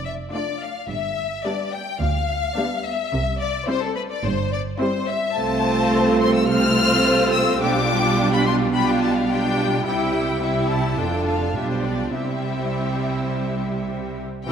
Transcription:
Already playing: double bass section F1, cello section F2
0.05 violin section E5
0.34 viola section A3 D4, violin section F4 D5
0.61 violin section F5
0.89 double bass section G1, cello section G2, violin section E5
1.45 viola section G3 B3, violin section D4 D5
1.73 violin section G5
2.01 cello section D2, double bass section D2, violin section F5
2.57 viola section G3 B3, violin section D4 D5
2.85 violin section E5
3.13 double bass section C2, cello section C3
3.40 violin section D5
3.68 viola section G3 C4, violin section E4 C5
3.83 violin section A4
3.96 violin section B4
4.11 violin section D5
4.24 double bass section G1, cello section G2, violin section C5
4.53 violin section D5
4.80 viola section G3 C4, violin section E4 C5
5.09 violin section E5
5.36 double bass section C2, cello section C3, viola section A3 C4, violin section F4 C5 A5
6.21 violin section C6
6.36 violin section E6
6.49 viola section A3 C4, violin section F4 C5 F6
7.34 violin section E6
7.61 double bass section B1, cello section B2, viola section G3 D4, violin section F4 G4 D6
8.33 violin section B5
8.46 violin section C6
8.73 viola section G3 D4, violin section F4 G4 B5
8.89 violin section G5
9.02 violin section A5
9.16 violin section F5
9.28 viola section G3 D4, violin section F4 G4 G5
9.85 double bass section C2, cello section C3, viola section G3 E4, violin section E4 G4 G5
10.42 viola section G3 E4, violin section E4 G4 E5
10.70 violin section A5
10.98 double bass section F1, cello section F2, viola section D3 D4, violin section F4 A4 G5
11.27 violin section F5
11.56 double bass section B1, cello section B2, viola section G3 D4, violin section F4 G4 E5
11.70 violin section C5
11.85 violin section D5
12.14 double bass section C2, cello section C3, viola section G3 C4, violin section E4 G4 E5
14.46 double bass section C2, cello section C3, viola section E3 C4, violin section G4 G5

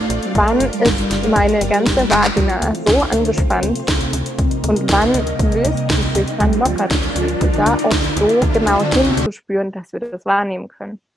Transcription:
Already playing: analog polysynth A3, string machine C4 D4 F4 C5 D5
0.10 analog synth bass A#1, closed hi-hat
0.23 closed hi-hat
0.35 analog synth bass G1, string machine G3 A#4, analog polysynth A3, kick, closed hi-hat
0.48 closed hi-hat
0.60 analog synth bass G1, closed hi-hat
0.73 analog polysynth G3, closed hi-hat
0.85 analog synth bass G1, kick, snare, closed hi-hat
0.98 analog polysynth G3, closed hi-hat
1.11 analog synth bass G1, snare, closed hi-hat
1.23 analog polysynth G3, closed hi-hat
1.36 analog synth bass G1, kick, closed hi-hat
1.49 closed hi-hat
1.61 analog synth bass G1, closed hi-hat
1.74 closed hi-hat
1.86 analog synth bass G1, kick, snare, closed hi-hat
1.99 closed hi-hat
2.12 analog synth bass G1, clap, closed hi-hat
2.24 clap, closed hi-hat
2.37 analog synth bass D2, analog polysynth F3 F4, string machine A3 C4 F4 C5 F5, kick, closed hi-hat, riser
2.50 closed hi-hat
2.62 analog synth bass D2, analog polysynth E3 E4, closed hi-hat
2.75 closed hi-hat
2.87 analog synth bass D2, kick, snare, closed hi-hat
3.00 closed hi-hat
3.12 analog synth bass D2, analog polysynth D3 D4, closed hi-hat
3.25 closed hi-hat
3.38 analog synth bass D2, kick, closed hi-hat
3.50 analog polysynth C3 C4, closed hi-hat
3.63 analog synth bass D2, closed hi-hat
3.75 closed hi-hat
3.88 analog synth bass D2, analog polysynth C3 C4, kick, snare, closed hi-hat
4.01 closed hi-hat
4.13 analog synth bass D2, closed hi-hat
4.26 closed hi-hat
4.38 analog synth bass D2, analog polysynth C3 C4, string machine G3 A#3 D#4 A#4 D#5, kick, closed hi-hat
4.51 closed hi-hat
4.64 analog synth bass D2, closed hi-hat
4.76 analog polysynth C3 C4, closed hi-hat
4.89 analog synth bass D2, kick, snare, closed hi-hat
5.02 analog polysynth C3 C4, closed hi-hat
5.14 analog synth bass D2, closed hi-hat
5.27 analog polysynth C3, closed hi-hat
5.39 analog synth bass D2, kick, closed hi-hat
5.52 closed hi-hat
5.65 analog synth bass D2, closed hi-hat
5.77 closed hi-hat
5.90 analog synth bass D2, kick, snare, closed hi-hat
6.02 closed hi-hat
6.15 analog synth bass D2, closed hi-hat
6.28 closed hi-hat
6.40 analog synth bass D2, analog polysynth G3 G4, string machine D4 F4 A#4 D5, kick, closed hi-hat
6.53 closed hi-hat
6.65 analog synth bass D2, analog polysynth F3 F4, closed hi-hat
6.78 closed hi-hat
6.91 analog synth bass D2, kick, snare, closed hi-hat
7.03 closed hi-hat
7.16 analog synth bass D2, analog polysynth F3 F4, closed hi-hat
7.28 closed hi-hat
7.41 analog synth bass D2, kick, closed hi-hat
7.54 analog polysynth D3 D4, closed hi-hat
7.66 analog synth bass D2, closed hi-hat
7.79 closed hi-hat
7.91 analog synth bass D2, analog polysynth D3 D4, kick, snare, closed hi-hat
8.04 closed hi-hat
8.17 analog synth bass D2, closed hi-hat
8.29 closed hi-hat
8.42 analog synth bass D2, analog polysynth D3 D4, string machine C4 E4 C5 E5, kick, closed hi-hat
8.54 closed hi-hat
8.67 analog synth bass D2, closed hi-hat
8.80 analog polysynth D3 D4, closed hi-hat
8.92 analog synth bass D2, kick, snare, closed hi-hat
9.05 analog polysynth C3 C4, closed hi-hat
9.17 analog synth bass D2, closed hi-hat

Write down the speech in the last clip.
Wann ist meine ganze Vagina so angespannt und wann löst sie sich, wann lockert sie sich? Und da auch so genau hinzuspüren, dass wir das wahrnehmen können.